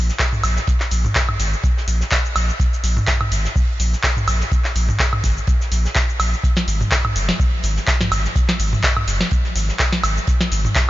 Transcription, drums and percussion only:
0.09 snare soft
0.09 shaker soft
0.19 kick loud
0.19 snare loud
0.19 clap loud
0.19 closed hi-hat medium
0.19 shaker soft
0.33 mid tom medium
0.33 shaker soft
0.44 closed hi-hat medium
0.44 open hi-hat loud
0.44 high woodblock medium
0.44 shaker medium
0.56 snare medium
0.56 shaker soft
0.67 kick loud
0.67 closed hi-hat loud
0.67 shaker soft
0.80 snare soft
0.80 clap soft
0.80 shaker soft
0.91 closed hi-hat medium
0.91 open hi-hat loud
0.91 shaker medium
1.05 mid tom medium
1.05 shaker soft
1.15 kick loud
1.15 snare loud
1.15 clap loud
1.15 closed hi-hat medium
1.15 shaker soft
1.29 mid tom medium
1.29 high woodblock medium
1.39 snare soft
1.39 closed hi-hat medium
1.39 open hi-hat loud
1.39 shaker medium
1.53 shaker soft
1.63 kick loud
1.63 closed hi-hat medium
1.63 shaker soft
1.77 snare soft
1.88 closed hi-hat medium
1.88 open hi-hat loud
1.88 shaker medium
2.01 snare medium
2.01 shaker soft
2.11 kick loud
2.11 snare loud
2.11 clap loud
2.11 closed hi-hat medium
2.11 shaker soft
2.25 shaker soft
2.36 closed hi-hat medium
2.36 open hi-hat loud
2.36 high woodblock medium
2.36 shaker medium
2.49 shaker soft
2.60 kick loud
2.60 closed hi-hat medium
2.60 shaker soft
2.73 closed hi-hat soft
2.73 shaker soft
2.84 closed hi-hat medium
2.84 open hi-hat loud
2.84 shaker medium
2.97 mid tom loud
2.97 shaker soft
3.07 kick loud
3.07 snare loud
3.07 clap loud
3.07 closed hi-hat medium
3.07 shaker soft
3.21 mid tom medium
3.21 high woodblock medium
3.32 closed hi-hat medium
3.32 open hi-hat loud
3.32 shaker medium
3.45 snare medium
3.45 shaker soft
3.56 kick loud
3.56 open hi-hat medium
3.56 shaker soft
3.80 closed hi-hat medium
3.80 open hi-hat loud
3.80 shaker medium
3.93 snare soft
3.93 shaker soft
4.03 kick loud
4.03 snare loud
4.03 clap loud
4.03 closed hi-hat medium
4.03 shaker soft
4.17 mid tom medium
4.17 shaker soft
4.28 closed hi-hat medium
4.28 open hi-hat loud
4.28 high woodblock medium
4.28 shaker medium
4.41 snare medium
4.41 shaker soft
4.51 kick loud
4.51 closed hi-hat medium
4.51 shaker soft
4.64 snare soft
4.64 clap soft
4.64 shaker soft
4.76 closed hi-hat medium
4.76 open hi-hat loud
4.76 shaker medium
4.89 mid tom medium
4.89 shaker soft
4.99 kick loud
4.99 snare loud
4.99 clap loud
4.99 closed hi-hat medium
4.99 shaker soft
5.13 mid tom medium
5.13 high woodblock medium
5.23 kick medium
5.23 snare soft
5.23 closed hi-hat medium
5.23 open hi-hat loud
5.23 shaker medium
5.37 shaker soft
5.47 kick loud
5.47 closed hi-hat medium
5.47 shaker soft
5.61 snare soft
5.61 shaker soft
5.72 closed hi-hat medium
5.72 open hi-hat loud
5.72 shaker medium
5.85 snare medium
5.85 shaker soft
5.95 kick loud
5.95 snare loud
5.95 clap loud
5.95 closed hi-hat medium
5.95 shaker soft
6.09 shaker soft
6.20 closed hi-hat medium
6.20 open hi-hat loud
6.20 high woodblock medium
6.20 shaker medium
6.33 shaker soft
6.44 kick loud
6.44 closed hi-hat medium
6.44 shaker soft
6.56 snare medium
6.56 closed hi-hat soft
6.56 shaker soft
6.68 closed hi-hat medium
6.68 open hi-hat loud
6.68 shaker medium
6.81 mid tom medium
6.81 shaker soft
6.91 kick loud
6.91 snare loud
6.91 clap loud
6.91 closed hi-hat medium
6.91 shaker soft
7.05 mid tom medium
7.05 high woodblock medium
7.16 closed hi-hat medium
7.16 open hi-hat loud
7.16 shaker medium
7.28 snare medium
7.28 shaker soft
7.39 kick loud
7.39 open hi-hat medium
7.39 shaker soft
7.63 closed hi-hat medium
7.63 open hi-hat loud
7.63 shaker medium
7.77 snare soft
7.77 shaker soft
7.87 kick loud
7.87 snare loud
7.87 clap loud
7.87 closed hi-hat medium
7.87 shaker soft
8.01 snare medium
8.01 mid tom medium
8.01 shaker soft
8.12 closed hi-hat medium
8.12 open hi-hat loud
8.12 high woodblock medium
8.12 shaker medium
8.25 snare soft
8.25 shaker soft
8.36 kick loud
8.36 closed hi-hat medium
8.36 shaker soft
8.48 snare soft
8.48 snare medium
8.48 clap soft
8.48 shaker soft
8.59 closed hi-hat medium
8.59 open hi-hat loud
8.59 shaker medium
8.73 mid tom medium
8.73 shaker soft
8.83 kick loud
8.83 snare loud
8.83 clap loud
8.83 closed hi-hat medium
8.83 shaker soft
8.97 mid tom medium
8.97 high woodblock medium
9.07 snare medium
9.07 closed hi-hat medium
9.07 open hi-hat loud
9.07 shaker medium
9.21 snare medium
9.21 shaker soft
9.31 kick loud
9.31 closed hi-hat medium
9.31 shaker soft
9.44 snare soft
9.56 closed hi-hat medium
9.56 open hi-hat loud
9.56 shaker medium
9.69 snare soft
9.69 shaker soft
9.79 kick loud
9.79 snare loud
9.79 clap loud
9.79 closed hi-hat medium
9.79 shaker soft
9.93 snare medium
9.93 shaker soft
10.03 closed hi-hat medium
10.03 open hi-hat loud
10.03 high woodblock medium
10.03 shaker medium
10.17 shaker soft
10.27 kick loud
10.27 closed hi-hat loud
10.27 shaker soft
10.41 snare medium
10.41 closed hi-hat soft
10.41 shaker soft
10.52 closed hi-hat medium
10.52 open hi-hat medium
10.52 shaker medium
10.65 mid tom medium
10.65 shaker soft
10.75 kick loud
10.75 snare loud
10.75 clap loud
10.75 closed hi-hat medium
10.75 shaker soft

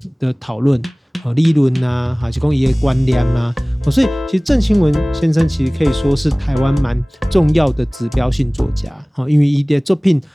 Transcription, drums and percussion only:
0.84 snare medium
1.15 snare medium
1.45 snare medium
1.75 snare medium
1.90 mid tom medium
2.06 mid tom medium
2.21 floor tom medium
2.36 floor tom loud
2.51 floor tom medium
2.66 kick loud
2.66 crash medium
2.92 closed hi-hat medium
3.12 kick loud
3.12 closed hi-hat medium
3.57 kick loud
3.57 cross-stick loud
3.57 closed hi-hat medium
3.84 closed hi-hat medium
4.02 kick medium
4.02 closed hi-hat medium
4.47 kick loud
4.47 closed hi-hat loud
4.74 closed hi-hat medium
4.93 kick medium
4.93 closed hi-hat medium
5.21 closed hi-hat soft
5.39 kick loud
5.39 cross-stick loud
5.39 closed hi-hat medium
5.66 closed hi-hat soft
5.85 kick medium
5.85 open hi-hat medium
6.11 closed hi-hat soft
6.31 kick loud
6.31 closed hi-hat medium
6.57 closed hi-hat medium
6.77 kick loud
6.77 closed hi-hat medium
7.22 kick loud
7.22 cross-stick loud
7.22 closed hi-hat medium
7.49 closed hi-hat medium
7.67 kick medium
7.67 closed hi-hat medium
8.12 kick loud
8.12 closed hi-hat loud
8.39 closed hi-hat soft
8.58 kick medium
8.58 closed hi-hat medium
8.86 closed hi-hat soft

